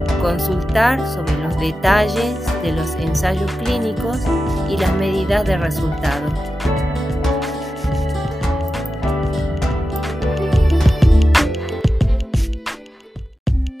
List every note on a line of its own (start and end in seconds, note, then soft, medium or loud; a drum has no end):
0.00 0.35 E2 medium
0.00 1.87 D3 medium
0.00 1.57 G3 medium
0.00 0.08 B3 medium
0.00 0.09 G4 medium
0.00 0.38 G4 medium
0.00 1.86 G4 medium
0.00 6.61 B4 medium
0.00 0.10 E5 loud
0.00 1.85 E5 medium
0.00 6.61 B5 medium
0.08 1.08 B3 medium
0.08 0.68 B3 medium
0.08 1.09 G4 medium
0.08 0.97 E5 medium
0.08 kick loud
0.08 clap loud
0.39 0.66 D2 medium
0.39 0.97 G4 medium
0.39 tambourine medium
0.68 1.84 D2 medium
0.68 1.28 B3 medium
0.68 kick loud
0.98 1.87 G4 medium
0.98 1.26 E5 medium
0.98 tambourine medium
1.28 2.17 B3 medium
1.28 1.43 G5 medium
1.28 kick loud
1.28 clap loud
1.44 1.57 A5 medium
1.57 1.94 G3 medium
1.57 1.85 B5 medium
1.57 tambourine medium
1.86 3.03 D2 loud
1.86 4.25 D3 medium
1.86 2.38 B3 medium
1.86 2.38 F#4 medium
1.86 2.76 F#4 medium
1.86 4.24 F#4 medium
1.86 2.39 D5 medium
1.86 4.24 D5 medium
1.86 kick loud
2.17 3.97 B3 medium
2.17 tambourine medium
2.46 3.47 B3 medium
2.46 3.06 D4 medium
2.46 3.47 F#4 medium
2.46 3.48 D5 medium
2.46 kick loud
2.46 clap loud
2.77 3.35 F#4 medium
2.77 tambourine medium
3.07 3.63 D2 medium
3.07 3.66 D4 medium
3.07 kick loud
3.37 4.26 F#4 medium
3.37 tambourine medium
3.66 3.94 F#2 medium
3.66 4.33 D4 medium
3.66 kick loud
3.66 clap loud
3.96 4.24 A1 medium
3.96 4.56 B3 medium
3.96 tambourine medium
4.25 4.69 D2 loud
4.25 6.64 D3 medium
4.25 4.76 B3 medium
4.25 5.15 E4 medium
4.25 4.77 G4 medium
4.25 6.62 G4 medium
4.25 6.62 E5 medium
4.25 4.77 E5 medium
4.25 kick loud
4.56 6.35 G3 medium
4.56 tambourine medium
4.73 5.13 E2 medium
4.85 5.86 B3 medium
4.85 5.46 B3 medium
4.85 5.86 G4 medium
4.85 5.74 E5 loud
4.85 kick loud
4.85 clap loud
5.16 5.44 D2 medium
5.16 5.76 E4 medium
5.16 tambourine medium
5.46 6.61 D2 medium
5.46 6.06 B3 medium
5.46 kick loud
5.76 6.66 E4 medium
5.76 5.91 E5 medium
5.76 tambourine medium
5.92 6.04 F#5 medium
6.05 6.95 B3 medium
6.05 6.21 G5 medium
6.05 kick loud
6.05 clap loud
6.22 6.62 B5 medium
6.35 6.72 G3 medium
6.35 tambourine medium
6.64 7.80 D2 loud
6.64 9.02 D3 medium
6.64 7.15 B3 medium
6.64 7.15 A4 medium
6.64 7.54 A4 medium
6.64 9.01 A4 medium
6.64 7.16 C#5 loud
6.64 9.02 C#5 medium
6.64 9.02 E5 medium
6.64 10.19 B5 medium
6.64 kick loud
6.95 8.73 B3 medium
6.95 tambourine medium
7.23 8.23 B3 medium
7.23 7.83 C#4 medium
7.23 8.24 A4 medium
7.23 8.24 C#5 medium
7.23 kick loud
7.23 clap loud
7.54 8.14 A4 medium
7.54 tambourine medium
7.84 8.40 D2 medium
7.84 8.43 C#4 medium
7.84 kick loud
8.14 8.31 G4 medium
8.14 tambourine medium
8.31 9.04 A4 medium
8.43 8.71 E2 medium
8.43 9.10 C#4 medium
8.43 kick loud
8.43 clap loud
8.73 9.01 A1 medium
8.73 9.10 B3 medium
8.73 tambourine medium
9.02 9.45 D2 loud
9.02 10.20 D3 medium
9.02 9.53 B3 medium
9.02 9.54 G4 medium
9.02 10.21 G4 medium
9.02 9.91 G4 medium
9.02 10.21 B4 medium
9.02 10.22 E5 medium
9.02 9.54 E5 medium
9.02 kick loud
9.33 10.29 G3 medium
9.33 tambourine medium
9.50 9.89 E2 medium
9.62 10.22 B3 medium
9.62 10.29 B3 medium
9.62 10.22 G4 medium
9.62 10.23 E5 medium
9.62 kick loud
9.62 clap loud
9.92 10.20 D2 medium
9.92 10.29 G4 medium
9.92 tambourine medium
10.21 11.37 D2 loud
10.21 11.48 D3 medium
10.21 11.22 A3 medium
10.21 11.40 F#4 medium
10.21 11.22 F#4 medium
10.21 11.40 A4 medium
10.21 11.40 D5 medium
10.21 11.23 D5 medium
10.21 11.40 A5 medium
10.21 kick loud
10.52 11.48 F#4 medium
10.52 tambourine medium
10.81 11.48 D4 medium
10.81 kick loud
10.81 clap loud
11.11 11.81 A3 medium
11.11 tambourine medium
11.41 11.81 F2 medium
11.41 11.81 F3 medium
11.41 kick loud
11.71 11.81 C4 soft